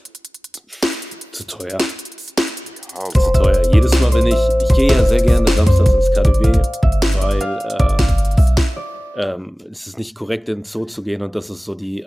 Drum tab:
HH |x-----x-----x-----x-----x-----x-----------x-----x-----x-----x-----x-----x-----------x-----x-----|x-----x-----x-----x-----x---x---x---o-----x-----x-----x-----x-----x-----x---x---x---x--x--x--x--|x-----x-----x-----x-----x-----x-----------x-----x-----x-----x-----x-----x-----------x-----x-----|x-----x-----x-----x-----x-----x-----o-----x-----x-----x-----x-----x-----x-----------x-----x-----|
SD |------------------------------------------------o-----------------------------------------------|------------o-----------------------------------o-----------------------------------------------|------------------------------------------------o-----------------------------------------------|------------o-----------------------------------o-----------------------------------------------|
BD |------------------------------------------------------------------------------------------------|------------------------------------------------------------------------------------------------|o-----------o-----o-----------------o-----------------------------------------------------------|o-----------o-----o-----------------o-----------------------o-----------o-----------------------|

HH |x-----x-----x-----x-----x-----x-----------x-----x-----x-----x-----x-----x-----------x-----x-----|x-----x-----x-----x-----x---x---x---o-----x-----------------------------------------------------|
SD |------------------------------------------------o-----------------------------------------------|------------o-----------------------------------o-----------------------------------------------|
BD |o-----------o-----o-----------------o-----------------------------------------------------------|o-----------o-----o-----------------o-----------o-----------------------------------------------|